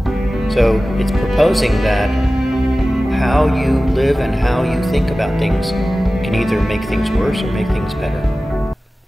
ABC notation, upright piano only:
X:1
M:4/4
L:1/8
Q:1/4=110
K:G
V:1 name="Upright piano"
[B,DG] [B,DG] [B,DE] [B,DF] [B,DG] [B,DG] [B,DG] [CEG]- | [CEG] [CEG] [CEF] [CEG] [CEA] [CEA] [CEA] [CEG] | [B,EA] [B,EF] [B,EA] [B,EA] [B,EG] [B,EG] [B,EA] [A,DF]- | [A,DF] [A,DF] [A,DF] [A,DF] [A,DF] [A,DE] [A,DE] [A,DF] |]
V:2 name="Upright piano" clef=bass
G,,3 z4 C,- | C,2 z6 | A,,3 z4 A,,- | A,,2 z6 |]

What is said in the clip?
So it's proposing that how you live and how you think about things can either make things worse or make things better.